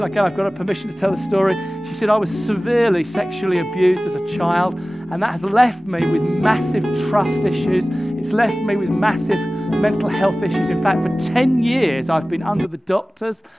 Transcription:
0.00 1.05 D#3 medium
0.00 1.03 A#3 medium
0.00 1.04 B3 soft
0.00 1.05 C#4 medium
0.00 1.08 D#4 soft
0.00 1.06 F#4 medium
0.00 0.12 G#4 loud
0.00 1.08 G#4 medium
0.12 0.68 F#4 medium
0.68 1.45 G#4 medium
1.05 2.25 E3 medium
1.05 2.27 A3 medium
1.05 2.30 B3 medium
1.05 2.30 C#4 medium
1.10 2.31 G#5 medium
1.50 2.68 A4 medium
2.26 4.30 E3 medium
2.26 4.31 A3 medium
2.31 4.32 C#4 medium
2.31 4.33 D4 medium
2.35 4.34 F#4 medium
3.15 3.50 F#4 medium
3.55 3.91 A4 medium
3.97 4.59 G#4 medium
4.32 5.95 E3 medium
4.32 5.96 G#3 medium
4.36 5.97 B3 medium
4.36 5.98 D#4 medium
4.40 5.99 F#4 medium
5.99 6.36 D#3 medium
5.99 6.37 A#3 medium
5.99 6.37 B3 medium
5.99 6.38 C#4 medium
5.99 6.38 F#4 medium
5.99 6.38 G#4 loud
6.40 7.15 D#3 medium
6.40 7.15 A#3 medium
6.40 7.16 B3 medium
6.40 7.16 C#4 medium
6.40 6.79 F#4 medium
6.44 6.51 F4 medium
6.50 7.20 F#4 medium
6.84 7.20 G#4 medium
7.22 7.64 D#3 medium
7.22 7.64 A#3 medium
7.22 7.63 B3 medium
7.22 7.65 C#4 medium
7.22 8.43 G#4 medium
7.26 7.66 F#4 medium
7.63 8.75 E3 medium
7.63 8.76 A3 medium
7.63 8.76 B3 medium
7.63 8.77 C#4 medium
7.67 8.77 G#4 medium
8.49 8.85 A4 medium
8.86 9.61 E3 medium
8.86 9.62 A3 medium
8.86 9.62 C#4 medium
8.86 9.63 D4 medium
8.91 9.64 F#4 medium
9.31 9.67 A4 medium
9.68 10.43 E3 medium
9.68 10.44 A3 medium
9.68 10.45 C#4 medium
9.68 10.45 D4 medium
9.73 10.46 F#4 medium
9.73 10.08 G#4 medium
10.14 10.49 A4 medium
10.51 10.90 E3 medium
10.51 10.93 A3 medium
10.51 10.93 C#4 medium
10.51 10.94 D4 medium
10.51 12.60 F#4 medium
10.55 10.94 A4 medium
10.92 12.41 E3 medium
10.92 12.42 G#3 medium
10.92 12.42 B3 medium
10.92 12.43 D#4 medium
10.96 12.43 F#4 medium
12.56 12.66 D#3 medium
12.56 12.66 A#3 medium
12.56 12.66 B3 medium
12.56 12.66 C#4 medium
12.56 12.66 G#4 loud
12.60 12.66 F#4 medium

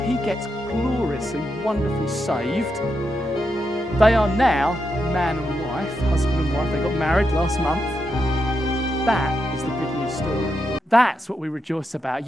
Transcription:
0.00 0.55 C#2 soft
0.00 1.73 C#2 soft
0.00 3.51 C#3 soft
0.00 0.69 G#3 soft
0.00 0.12 A#3 soft
0.00 0.12 F4 soft
0.00 1.04 F4 soft
0.00 0.12 G#4 soft
0.00 0.12 C#5 soft
0.00 1.23 F5 medium
0.15 0.70 G#3 soft
0.15 1.02 G#3 soft
0.15 0.70 G#4 soft
0.15 0.70 A#4 soft
0.15 0.69 F5 soft
0.34 2.46 A#4 soft
0.69 1.62 C#2 soft
0.69 1.40 G#3 soft
0.69 1.23 A#3 soft
0.69 1.23 F4 soft
0.69 1.23 G#4 soft
0.69 1.56 A#4 soft
0.69 1.23 C#5 soft
1.05 3.18 F4 soft
1.22 1.76 G#3 soft
1.22 2.09 F4 soft
1.22 1.76 G#4 soft
1.22 1.76 A#4 soft
1.22 1.76 D#5 soft
1.22 1.76 F5 soft
1.41 2.11 G#3 soft
1.75 2.68 C#2 medium
1.75 2.62 G#2 soft
1.75 2.26 A#3 soft
1.75 3.94 C#4 soft
1.75 2.26 F4 soft
1.75 2.25 G#4 soft
1.75 2.26 G#4 soft
1.75 2.26 C#5 soft
1.75 3.33 C#5 medium
2.12 2.82 G#3 soft
2.29 2.83 G#3 soft
2.29 3.15 G#3 soft
2.29 2.83 G4 soft
2.29 2.83 A#4 soft
2.29 2.83 F5 soft
2.48 3.94 A#4 soft
2.82 3.75 C#2 soft
2.82 3.53 G#3 soft
2.82 3.36 A#3 soft
2.82 4.90 F4 soft
2.82 3.36 F4 soft
2.82 3.36 G#4 soft
2.82 3.68 A#4 soft
2.82 3.36 C#5 soft
3.19 7.09 F4 soft
3.35 3.89 G#3 soft
3.35 3.89 F4 soft
3.35 3.89 G#4 soft
3.35 3.90 A#4 soft
3.35 3.89 D#5 medium
3.35 3.90 F5 soft
3.54 4.23 G#3 soft
3.88 4.80 C2 soft
3.88 5.96 C2 soft
3.88 5.98 C3 soft
3.88 4.38 F3 soft
3.88 4.38 D#4 soft
3.88 4.38 F4 soft
3.88 4.38 D#5 soft
3.88 5.43 F5 medium
4.24 4.93 G#3 soft
4.41 4.94 D#3 soft
4.41 5.26 G#3 soft
4.41 4.94 F4 soft
4.41 4.94 G#4 soft
4.41 4.94 F5 soft
4.60 8.16 C5 soft
4.93 5.84 C2 soft
4.93 5.46 F3 soft
4.93 5.63 G#3 soft
4.93 5.46 D#4 soft
4.93 5.47 F4 soft
4.93 5.78 G#4 soft
4.93 5.47 D#5 soft
5.29 7.41 D#4 soft
5.46 5.99 D#3 soft
5.46 6.31 D#4 soft
5.46 5.99 F4 soft
5.46 5.98 G#4 soft
5.46 5.99 G#4 soft
5.46 7.08 D#5 medium
5.46 5.99 F5 soft
5.64 7.06 G#3 soft
5.98 6.93 C2 medium
5.98 8.09 C2 soft
5.98 8.10 C3 soft
5.98 6.49 F3 soft
5.98 6.49 D#4 soft
5.98 6.50 F4 soft
5.98 6.53 G4 soft
5.98 6.50 D#5 soft
6.35 8.45 C4 soft
6.51 7.07 D#3 soft
6.51 7.07 F4 soft
6.51 7.07 G#4 soft
6.51 7.07 F5 soft
6.56 7.41 G#3 soft
6.72 8.16 G#4 soft
7.07 7.97 C2 medium
7.07 7.60 F3 soft
7.07 7.76 G#3 soft
7.07 7.60 D#4 soft
7.07 7.59 D#4 soft
7.07 7.60 F4 soft
7.07 7.92 G#4 soft
7.07 7.60 D#5 soft
7.07 8.11 G#5 medium
7.43 9.49 D#4 soft
7.59 8.11 D#3 soft
7.59 8.13 D#4 soft
7.59 8.11 F4 soft
7.59 8.12 G#4 soft
7.59 8.12 F5 soft
7.77 8.16 G#3 soft
8.10 9.01 C2 medium
8.10 10.16 C2 soft
8.10 10.79 C3 soft
8.10 8.59 G3 soft
8.10 8.59 D#4 soft
8.10 9.15 G4 soft
8.10 8.60 C5 soft
8.10 8.60 D#5 soft
8.10 9.63 G5 medium
8.46 9.14 C4 soft
8.63 9.14 D#3 soft
8.63 9.15 C4 soft
8.63 9.46 C4 soft
8.63 9.15 G4 soft
8.63 9.14 C5 soft
8.80 10.79 G5 soft
9.13 10.04 C2 medium
9.13 9.66 G3 soft
9.13 9.84 C4 soft
9.13 9.66 D#4 soft
9.13 9.67 D#4 soft
9.13 9.98 G4 soft
9.13 9.66 C5 soft
9.13 9.67 D#5 soft
9.50 10.79 D#4 soft
9.65 10.18 D#3 soft
9.65 10.18 C4 soft
9.65 10.51 D#4 soft
9.65 10.19 F4 medium
9.65 10.19 G4 soft
9.65 10.18 C5 soft
9.65 10.18 F5 medium
9.85 10.53 C4 soft
10.17 10.79 C2 medium
10.17 10.79 G2 soft
10.17 10.79 D#3 soft
10.17 10.66 G3 soft
10.17 10.66 D#4 soft
10.17 10.79 G4 soft
10.17 10.68 C5 soft
10.17 10.79 D#5 medium
10.17 10.68 D#5 soft
10.55 10.79 C4 soft
10.69 10.79 D#3 soft
10.69 10.79 C4 soft
10.69 10.79 G4 soft
10.69 10.79 C5 soft

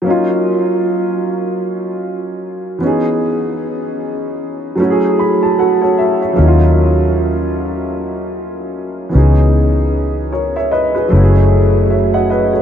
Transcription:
0.02 2.76 F#3 medium
0.02 2.77 A#3 soft
0.06 2.78 C#4 medium
0.06 2.79 D#4 medium
0.10 2.80 F4 medium
2.78 4.73 E3 medium
2.78 4.75 B3 medium
2.83 4.76 C#4 soft
2.83 4.77 D#4 medium
2.87 4.78 G#4 medium
4.76 6.32 F#3 medium
4.76 6.33 A3 medium
4.80 6.34 C#4 medium
4.80 6.35 E4 medium
4.84 4.89 F#4 medium
4.91 5.62 G#4 medium
5.19 5.40 B5 medium
5.43 5.58 A5 medium
5.59 5.81 F#4 soft
5.59 5.80 A4 soft
5.59 5.95 F#5 medium
5.81 6.19 A4 soft
5.81 6.19 C#5 medium
5.98 6.20 E5 medium
6.22 6.59 C#5 soft
6.22 6.59 E5 soft
6.33 9.07 F#3 medium
6.33 9.08 A#3 medium
6.37 9.10 D#2 medium
6.37 9.09 C#4 medium
6.37 9.11 D#4 medium
6.42 6.47 E4 medium
6.48 9.15 F4 medium
9.09 11.05 E3 medium
9.09 11.06 B3 soft
9.14 11.08 C#2 medium
9.14 11.07 C#4 soft
9.14 11.08 D#4 medium
9.14 10.32 G#4 medium
10.32 10.54 A#4 soft
10.32 10.54 C#5 medium
10.56 10.71 C#5 soft
10.56 10.71 E5 medium
10.71 10.93 B4 medium
10.71 10.93 D#5 medium
10.95 11.21 G#4 soft
10.95 11.32 B4 medium
11.08 12.62 F#3 medium
11.08 12.62 A3 medium
11.12 12.62 F#1 medium
11.12 12.62 C#4 medium
11.12 12.62 E4 medium
11.16 11.21 F#4 medium
11.23 11.94 G#4 medium
11.90 12.12 C#5 soft
11.90 12.12 E5 soft
12.14 12.29 D#5 soft
12.14 12.29 F#5 medium
12.30 12.52 B4 soft
12.30 12.51 D#5 medium
12.53 12.62 A4 soft
12.53 12.62 C#5 soft

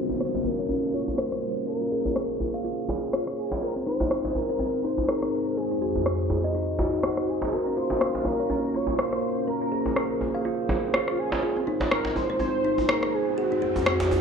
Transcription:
0.00 3.58 A#3 medium
0.00 3.58 C#4 medium
0.00 1.65 A#4 medium
0.00 0.19 C5 medium
0.00 5.53 F5 medium
0.00 downlifter medium
0.09 0.16 F#4 medium
0.09 djembe slap medium
0.09 djembe tone medium
0.21 0.47 C5 loud
0.21 cross-stick loud
0.34 djembe slap medium
0.44 0.94 A#4 loud
0.44 djembe tone medium
0.59 0.65 C#5 medium
0.69 0.82 C#4 medium
0.69 djembe tone medium
0.94 1.07 F4 medium
0.94 1.17 C#5 loud
1.08 djembe tone medium
1.18 1.31 A#4 medium
1.18 1.64 C5 loud
1.18 cross-stick loud
1.32 cross-stick medium
1.66 3.60 G#4 medium
1.66 1.80 A#4 medium
1.66 2.61 A#4 medium
1.66 7.48 C5 medium
1.81 1.90 F4 medium
1.91 2.05 G#4 medium
2.05 2.11 A#4 medium
2.05 djembe tone medium
2.16 cross-stick loud
2.40 djembe tone medium
2.54 2.60 F5 medium
2.65 2.77 F4 loud
2.89 3.02 G#4 medium
2.89 djembe slap medium
2.89 djembe tone medium
3.13 3.25 F4 medium
3.13 3.26 C#5 medium
3.13 cross-stick loud
3.27 cross-stick medium
3.38 3.49 G#4 medium
3.52 djembe slap medium
3.62 7.49 G#3 medium
3.62 7.49 C4 medium
3.62 5.55 D#4 medium
3.62 3.75 F4 medium
3.62 3.74 A#4 loud
3.76 3.86 C4 medium
3.86 4.00 D#4 medium
3.86 4.37 C5 loud
4.00 4.06 F4 medium
4.00 djembe slap medium
4.00 djembe tone medium
4.11 cross-stick loud
4.25 djembe slap medium
4.35 4.86 A#4 loud
4.35 djembe tone medium
4.49 4.55 C5 medium
4.59 4.72 C4 medium
4.59 djembe tone medium
4.84 4.97 D#4 medium
4.84 5.08 C5 loud
4.98 djembe tone medium
5.08 5.21 G#4 medium
5.08 5.58 A#4 medium
5.08 cross-stick loud
5.22 cross-stick medium
5.57 7.51 F2 medium
5.57 7.50 D#4 medium
5.57 6.55 G#4 medium
5.57 5.70 G#4 loud
5.71 5.81 D#4 medium
5.82 5.95 F#4 medium
5.95 6.01 G#4 medium
5.95 djembe tone medium
6.06 cross-stick loud
6.30 djembe tone medium
6.44 6.50 D#5 medium
6.55 6.67 D#4 medium
6.79 6.92 F#4 medium
6.79 djembe slap medium
6.79 djembe tone medium
7.03 7.30 F#4 medium
7.03 7.16 C5 medium
7.03 cross-stick loud
7.17 cross-stick medium
7.28 7.55 G#4 medium
7.42 djembe slap medium
7.52 11.39 A#3 medium
7.52 11.39 C#4 medium
7.52 7.65 F#4 medium
7.52 9.46 A#4 medium
7.52 7.77 A#4 loud
7.52 9.46 F5 medium
7.66 7.76 C#4 medium
7.77 7.90 F4 medium
7.77 8.28 C5 loud
7.90 7.96 F#4 medium
7.90 djembe slap medium
7.90 djembe tone medium
8.01 cross-stick loud
8.15 djembe slap medium
8.25 8.77 A#4 loud
8.25 djembe tone medium
8.39 8.45 C#5 medium
8.50 8.62 C#4 medium
8.50 djembe tone medium
8.74 8.88 F4 medium
8.74 8.99 C#5 loud
8.87 djembe tone medium
8.99 9.11 A#4 medium
8.99 9.45 C5 loud
8.99 cross-stick loud
9.13 cross-stick medium
9.47 13.34 F4 medium
9.47 11.41 G#4 medium
9.47 9.60 A#4 medium
9.47 10.41 A#4 medium
9.47 11.41 C5 medium
9.61 9.71 F4 medium
9.72 9.85 G#4 medium
9.86 9.91 A#4 medium
9.86 djembe tone medium
9.96 cross-stick medium
10.21 djembe tone medium
10.35 10.40 F5 medium
10.45 10.58 F4 medium
10.69 10.83 G#4 medium
10.69 djembe slap medium
10.69 djembe tone medium
10.94 11.20 F4 medium
10.94 11.06 C#5 medium
10.94 cross-stick loud
11.08 cross-stick medium
11.18 11.67 G#4 loud
11.32 djembe slap medium
11.42 13.36 G#3 medium
11.42 14.20 C4 medium
11.42 13.36 D#4 medium
11.42 11.55 F4 loud
11.42 14.20 C5 medium
11.42 riser medium
11.57 11.66 C4 medium
11.67 11.80 D#4 loud
11.80 11.87 F4 medium
11.80 djembe slap medium
11.80 djembe tone medium
11.91 12.17 A#4 loud
11.91 cross-stick medium
12.05 djembe slap medium
12.15 12.39 C5 loud
12.15 djembe tone medium
12.30 12.35 C5 medium
12.39 12.53 C4 medium
12.39 12.90 C5 loud
12.39 djembe tone medium
12.64 12.78 D#4 medium
12.78 djembe tone medium
12.89 13.01 G#4 medium
12.89 13.15 A#4 loud
12.89 cross-stick loud
13.03 cross-stick medium
13.13 13.37 G#4 medium
13.37 14.20 F2 medium
13.37 14.20 G#3 medium
13.37 14.20 D#4 medium
13.37 14.20 F#4 medium
13.37 14.20 F#4 loud
13.37 13.50 G#4 loud
13.52 13.61 D#4 medium
13.62 13.75 F#4 loud
13.76 13.82 G#4 medium
13.76 djembe tone medium
13.86 cross-stick loud
14.00 djembe slap medium
14.11 djembe tone medium

